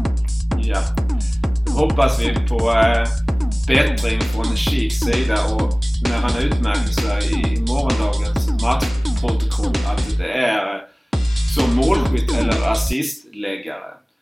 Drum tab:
CC |----------------|----------------|----------------|----------------|
HH |xxoxxxoxxxoxxxox|xxoxxxoxxxoxxxox|xxoxxxoxxxoxxxox|xxoxxxoxxxoxxxox|
TB |----------------|----------------|x-xxxxxxx-xxx-xx|x-xxxxxxx-xxx-xx|
SD |----------------|----------------|----o-------o---|----o-o-----o---|
T2 |----o----o----o-|---o----o----o--|-o----o----o----|o----o----o----o|
BD |o---o---o---o---|o---o-o-o---o---|o---o---o---o---|o---o-o-o---o---|

CC |----------------|----------------|x---------------|
HH |xxoxxxoxxxoxxxox|xxoxxxox--------|xxoxxxoxxxoxxxox|
TB |x-xxxxxxx-xxx-xx|xxxxxxxx--------|x-xxxxxxx-xxx-xx|
SD |----o-------o---|----o-o---------|----o-------o---|
T2 |----o----o----o-|---o------------|-------o--oo----|
BD |o---o---o---o---|o---o-o---------|o---o---o---o---|